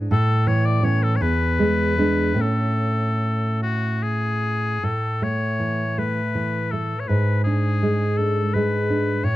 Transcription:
Already playing: D4
0.11 A2 A4
0.47 E3 C#5
0.66 D5
0.83 E3 C#4 C#5
1.03 A4
1.16 C#5
1.21 E2 B4
1.59 G#3
1.98 G#3 D4
2.34 A2 A3 C#4
2.41 A4
3.63 F#4
4.03 G#4
4.83 A2 A4
5.22 A3 C#5
5.59 E3
5.98 A3 B4
6.35 E3
6.71 A3 A4
7.00 C#5
7.08 G#2 B4
7.44 D4 G#4
7.83 G#3
8.17 D4 A4
8.54 G#3 B4
8.90 D4
9.23 A2 C#5

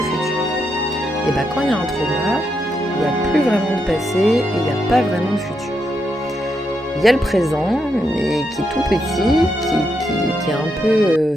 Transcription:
Already playing: D#2 F#3 C4 D#4 F#4 G#4 C6
0.12 G#3 D#4 F#4 C5 A#5
0.59 F#3 C4 D#4 G#4
1.04 G#3 D#4 F#4 G#4 C5 G#5
1.49 F#3 C4 D#4 G#4 F#5
1.95 G#3 D#4 A#5
1.99 F#4 C5
2.41 F2 G#3 C#4 F4 G#4 G#5
2.92 F#5
3.89 G#1 G#3 C4 D#4 F#4 G#4 F5
4.94 D#5
5.46 C#2 G#3 C#4 F4 G#4 C#5
8.06 A#3 A#5
8.57 C#2 G#3 F4 G#4 G#5
8.81 C#4 F4
9.04 F#3 F4 G#4 F#5
9.29 C#4 F4
9.56 F4 G#4
9.79 C#4 F4
10.01 C2 F3 C4 G#4 F5
10.29 D#4 C5
10.48 D#3 C4 G#4 D#5
10.54 D#5
10.76 D#4 C5
10.99 C4 G#4

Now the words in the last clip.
futur. Et bah, quand il y a un trauma, il n'y a plus vraiment de passé et il n'y a pas vraiment de futur. Il y a le présent, mais qui est tout petit, qui, qui, qui est un peu euh,